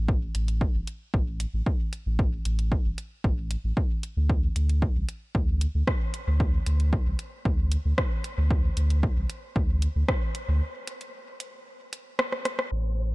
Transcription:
Already playing: sub bass A1
0.09 kick
0.35 sub bass A1, closed hi-hat
0.48 closed hi-hat
0.61 kick
0.75 sub bass G1
0.87 closed hi-hat
1.14 sub bass A1, kick
1.40 closed hi-hat
1.54 sub bass A1
1.66 kick
1.93 closed hi-hat
2.06 sub bass A1
2.19 kick
2.45 sub bass A1, closed hi-hat
2.59 closed hi-hat
2.72 kick
2.85 sub bass G1
2.98 closed hi-hat
3.24 sub bass A1, kick
3.51 closed hi-hat
3.64 sub bass A1
3.77 kick
4.03 closed hi-hat
4.17 sub bass D2
4.30 kick
4.56 sub bass D2, closed hi-hat
4.69 closed hi-hat
4.82 kick
4.96 sub bass C2
5.09 closed hi-hat
5.35 sub bass D2, kick
5.61 closed hi-hat
5.75 sub bass D2
5.87 kick, cross-stick
6.14 closed hi-hat
6.27 sub bass D2
6.40 kick
6.66 sub bass D2, closed hi-hat
6.80 closed hi-hat
6.93 kick
7.06 sub bass C2
7.19 closed hi-hat
7.45 sub bass D2, kick
7.72 closed hi-hat
7.85 sub bass D2
7.98 kick, cross-stick
8.24 closed hi-hat
8.38 sub bass D2
8.51 kick
8.77 sub bass D2, closed hi-hat
8.90 closed hi-hat
9.03 kick
9.17 sub bass C2
9.30 closed hi-hat
9.56 sub bass D2, kick
9.82 closed hi-hat
9.96 sub bass D2
10.08 kick, cross-stick
10.35 closed hi-hat
10.48 sub bass D2
10.87 closed hi-hat
11.01 closed hi-hat
11.40 closed hi-hat
11.93 closed hi-hat
12.19 cross-stick
12.32 cross-stick
12.45 cross-stick, closed hi-hat
12.59 cross-stick
12.72 sub bass A1

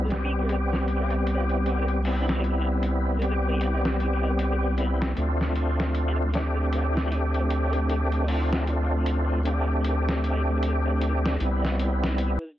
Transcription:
Already playing: analog synth bass C2
0.08 tonewheel organ G3 B3 C4, closed hi-hat
0.12 tonewheel organ G4, snare
0.49 closed hi-hat
0.73 snare
0.88 closed hi-hat
1.10 closed hi-hat
1.27 closed hi-hat
1.49 closed hi-hat
1.66 closed hi-hat
1.88 closed hi-hat
2.03 tonewheel organ G3 B3 C4, open hi-hat
2.07 tonewheel organ E4
2.29 snare
2.44 closed hi-hat
2.83 closed hi-hat
3.20 tonewheel organ G3 B3 C4, closed hi-hat
3.25 tonewheel organ G4
3.61 closed hi-hat
3.85 snare
4.00 closed hi-hat
4.39 closed hi-hat
4.77 tonewheel organ G3 B3 C4 E4, closed hi-hat
5.02 snare
5.15 analog synth bass D2, tonewheel organ A3 C4 D4, closed hi-hat
5.20 tonewheel organ F4
5.41 snare
5.55 closed hi-hat
5.80 snare
5.95 closed hi-hat
6.33 tonewheel organ A3 C4 D4, snare, closed hi-hat
6.37 tonewheel organ G4
6.73 closed hi-hat
6.97 snare
7.12 closed hi-hat
7.34 closed hi-hat
7.50 closed hi-hat
7.73 closed hi-hat
7.89 closed hi-hat
8.12 closed hi-hat
8.27 tonewheel organ A3 C4 D4 F4, open hi-hat
8.53 snare
8.67 closed hi-hat
9.06 closed hi-hat
9.43 tonewheel organ A3 C4 D4, closed hi-hat
9.48 tonewheel organ G4
9.84 closed hi-hat
10.09 snare
10.24 closed hi-hat
10.63 closed hi-hat
11.01 closed hi-hat
11.26 snare
11.39 analog synth bass C2, tonewheel organ G3 B3 C4, closed hi-hat
11.43 tonewheel organ E4
11.65 snare
11.79 closed hi-hat
12.04 snare
12.18 closed hi-hat

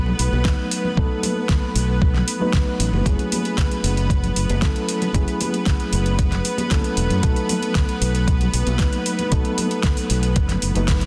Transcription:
Already playing: fingered electric bass B1, reed electric piano F#3 A3 B3 D#4 A4, analog synth pad B3 B4
0.06 low conga
0.19 fingered electric bass B1, open hi-hat
0.32 fingered electric bass B1, high conga
0.45 reed electric piano F#3 A3 B3 D#4 B4, kick, snare
0.71 open hi-hat
0.85 high conga, low conga
0.97 fingered electric bass B1, reed electric piano F#3 A3 B3 D#4 A4, kick
1.23 open hi-hat, high conga, low conga
1.49 kick, snare
1.76 fingered electric bass B1, open hi-hat
2.02 kick
2.14 snare, low conga
2.28 open hi-hat
2.40 reed electric piano F#3 A3 B3 D#4 B4, high conga
2.53 kick, snare
2.80 fingered electric bass A1, open hi-hat
2.93 fingered electric bass F#1, high conga, low conga
3.05 fingered electric bass F#1, reed electric piano F#3 A3 C#4 E4 G#4, analog synth pad B3 B4, kick, closed hi-hat
3.19 closed hi-hat
3.32 open hi-hat, high conga, low conga
3.45 closed hi-hat
3.58 kick, snare, closed hi-hat
3.71 closed hi-hat
3.84 fingered electric bass F#1, open hi-hat
3.97 closed hi-hat
4.10 kick, closed hi-hat
4.24 closed hi-hat, low conga
4.36 fingered electric bass F#1, open hi-hat
4.50 fingered electric bass F#1, closed hi-hat, high conga
4.62 reed electric piano F#3 A3 C#4 E4 A4, kick, snare, closed hi-hat
4.76 closed hi-hat
4.89 open hi-hat
5.02 closed hi-hat, high conga, low conga
5.14 fingered electric bass F#1, reed electric piano F#3 A3 C#4 E4 G#4, kick, closed hi-hat
5.28 closed hi-hat
5.41 open hi-hat, high conga, low conga
5.54 closed hi-hat
5.66 kick, snare, closed hi-hat
5.80 closed hi-hat
5.93 fingered electric bass F#1, open hi-hat
6.06 closed hi-hat
6.19 kick, closed hi-hat
6.32 snare, closed hi-hat, low conga
6.45 open hi-hat
6.58 closed hi-hat, high conga
6.71 reed electric piano F#3 A3 C#4 E4 A4, kick, snare, closed hi-hat
6.84 closed hi-hat
6.97 fingered electric bass E1, open hi-hat
7.10 fingered electric bass F#2, closed hi-hat, high conga, low conga
7.22 fingered electric bass B1, reed electric piano F#3 A3 B3 D#4 A4, kick, closed hi-hat
7.36 closed hi-hat
7.49 open hi-hat, high conga, low conga
7.63 closed hi-hat
7.75 kick, snare, closed hi-hat
7.89 closed hi-hat
8.02 fingered electric bass B1, open hi-hat
8.15 closed hi-hat
8.28 kick, closed hi-hat
8.41 closed hi-hat, low conga
8.54 fingered electric bass B1, open hi-hat
8.67 fingered electric bass B1, closed hi-hat, high conga
8.79 reed electric piano F#3 A3 B3 D#4 B4, kick, snare, closed hi-hat
8.93 closed hi-hat
9.06 open hi-hat
9.19 closed hi-hat, high conga, low conga
9.31 fingered electric bass B1, reed electric piano F#3 A3 B3 D#4 A4, kick, closed hi-hat
9.45 closed hi-hat
9.58 open hi-hat, high conga, low conga
9.71 closed hi-hat
9.83 kick, snare, closed hi-hat
9.97 open hi-hat
10.10 fingered electric bass B1, open hi-hat
10.23 closed hi-hat
10.36 fingered electric bass F#1, kick, closed hi-hat
10.49 snare, closed hi-hat, low conga
10.62 fingered electric bass F#1, open hi-hat
10.75 fingered electric bass F#1, reed electric piano F#3 A3 B3 D#4 B4, closed hi-hat, high conga
10.88 kick, snare, closed hi-hat
11.01 closed hi-hat

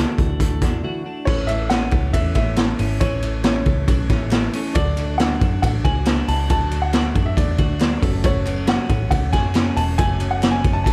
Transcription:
Already playing: steel-string acoustic guitar D3 E3 A3 E4, clean electric guitar E3 A3 D4 F#4, synth keys D4 E4 F#4, upright piano A4
0.00 steel-string acoustic guitar F#4
0.17 picked electric bass D2, steel-string acoustic guitar A3 E4 F#4, kick, closed hi-hat
0.39 steel-string acoustic guitar E3 A3 E4 F#4, kick, closed hi-hat
0.61 picked electric bass E2, steel-string acoustic guitar A3 E4 F#4, clean electric guitar D4, kick, snare, closed hi-hat
0.82 steel-string acoustic guitar D3 E3 A3 E4 F#4
1.04 steel-string acoustic guitar A3 E4 F#4, clean electric guitar D4
1.25 picked electric bass A1, steel-string acoustic guitar A2 E3 A3 C#4 E4 A4, synth keys C#4 E4, upright piano C#5, kick, crash
1.30 synth keys A4
1.47 steel-string acoustic guitar A3 C#4 E4 A4, upright piano E5, clap, ride
1.70 steel-string acoustic guitar A2 E3 A3 C#4 E4 A4, upright piano F#5, snare, clap, ride
1.91 picked electric bass C#2, steel-string acoustic guitar A3 C#4 E4 A4, kick, ride
2.13 picked electric bass E2, clean electric guitar E3, steel-string acoustic guitar A3 C#4 E4 A4, upright piano E5, kick, ride
2.35 picked electric bass A1, steel-string acoustic guitar A3 C#4 E4 A4, upright piano E5, kick, snare, ride
2.57 steel-string acoustic guitar A2 E3 A3 C#4 E4 A4, snare, clap, ride
2.79 picked electric bass G#1, steel-string acoustic guitar A3 C#4 E4 A4, open hi-hat, ride
3.00 picked electric bass A1, steel-string acoustic guitar A2 E3 A3 C#4 E4 A4, upright piano C#5, kick, hi-hat pedal, ride
3.23 steel-string acoustic guitar A3 C#4 E4 A4, clap, ride
3.44 steel-string acoustic guitar A2 E3 A3 C#4 E4 A4, upright piano C#5, snare, clap, ride
3.66 picked electric bass C#2, steel-string acoustic guitar A3 C#4 E4 A4, kick, ride
3.88 picked electric bass B1, clean electric guitar E3, steel-string acoustic guitar A3 C#4 E4 A4, kick, ride
4.10 picked electric bass A1, steel-string acoustic guitar A3 C#4 E4 A4, synth keys E5, kick, snare, ride
4.31 steel-string acoustic guitar A2 E3 A3 C#4 E4 A4, synth keys A5, snare, clap, ride
4.53 synth keys C#4 E4 A4 C#6, steel-string acoustic guitar C#4 E4 A4, open hi-hat, ride
4.57 steel-string acoustic guitar A3
4.73 picked electric bass D2, steel-string acoustic guitar D3 F#3 A3 F#4, synth keys D4 F#4, upright piano D5, kick, hi-hat pedal, ride
4.77 steel-string acoustic guitar D4, synth keys A4
4.97 steel-string acoustic guitar A3 D4 F#4, clap, ride
5.18 steel-string acoustic guitar D3 F#3 A3 D4 F#4, upright piano F#5, snare, clap, ride
5.40 picked electric bass F#2, steel-string acoustic guitar A3 D4 F#4, kick, ride
5.62 picked electric bass A1, steel-string acoustic guitar F#3 A3 D4 F#4, upright piano F#5, kick, ride
5.84 picked electric bass C#2, steel-string acoustic guitar A3 D4 F#4, upright piano G#5, kick, ride
6.06 steel-string acoustic guitar D3 F#3 A3 D4 F#4, snare, clap, ride
6.28 picked electric bass C#2, steel-string acoustic guitar A3 D4 F#4, clean electric guitar E4, upright piano A5, open hi-hat, ride
6.40 clean electric guitar F#4
6.50 picked electric bass D2, steel-string acoustic guitar D3 F#3 A3 D4 F#4, upright piano A5, kick, hi-hat pedal, ride
6.71 steel-string acoustic guitar A3 D4 F#4, clap, ride
6.82 upright piano F#5
6.93 steel-string acoustic guitar D3 F#3 A3 D4 F#4, snare, clap, ride
7.15 picked electric bass F#2, steel-string acoustic guitar A3 D4 F#4, kick, ride
7.26 upright piano E5
7.37 picked electric bass E2, steel-string acoustic guitar F#3 A3 D4 F#4, upright piano D5, kick, ride
7.58 picked electric bass D2, steel-string acoustic guitar A3 D4 F#4, kick, ride
7.80 steel-string acoustic guitar D3 F#3 A3 D4 F#4, snare, clap, ride
8.01 picked electric bass F#1, steel-string acoustic guitar F#3 A3 C#4 F#4, synth keys C#4 F#4 A4, kick, open hi-hat, ride
8.24 steel-string acoustic guitar F#2 C#3 F#3 A3 C#4 F#4, upright piano C#5, kick, hi-hat pedal, ride
8.46 steel-string acoustic guitar A3 C#4 F#4, clean electric guitar B3, clap, ride
8.50 steel-string acoustic guitar F#3
8.56 clean electric guitar C#4
8.67 steel-string acoustic guitar F#2 C#3 F#3 A3 C#4 F#4, upright piano F#5, snare, clap, ride
8.89 picked electric bass A1, steel-string acoustic guitar A3 C#4, kick, ride
8.93 steel-string acoustic guitar F#3
9.11 picked electric bass C#2, steel-string acoustic guitar F#3 A3 C#4, upright piano F#5, kick, ride
9.15 steel-string acoustic guitar F#4
9.33 picked electric bass F#2, steel-string acoustic guitar F#3 A3 C#4 F#4, upright piano G#5, kick, snare, ride
9.55 steel-string acoustic guitar F#2 C#3 F#3 A3 C#4 F#4, snare, clap, ride
9.77 picked electric bass E1, steel-string acoustic guitar F#3 A3 C#4 F#4, upright piano A5, open hi-hat, ride
9.98 picked electric bass F#1, steel-string acoustic guitar F#2 C#3 F#3 A3 C#4 F#4, upright piano G#5, kick, hi-hat pedal, ride
10.20 steel-string acoustic guitar F#3 A3 C#4 F#4, clap, ride
10.31 upright piano F#5
10.43 steel-string acoustic guitar F#2 C#3 F#3 A3 C#4 F#4, snare, clap, ride
10.51 upright piano G#5
10.64 picked electric bass F#1, steel-string acoustic guitar F#3 A3 F#4, clean electric guitar C#4, kick, ride
10.73 upright piano A5
10.84 picked electric bass A1, steel-string acoustic guitar F#3 A3 C#4, upright piano A5, kick, ride
10.89 steel-string acoustic guitar F#4

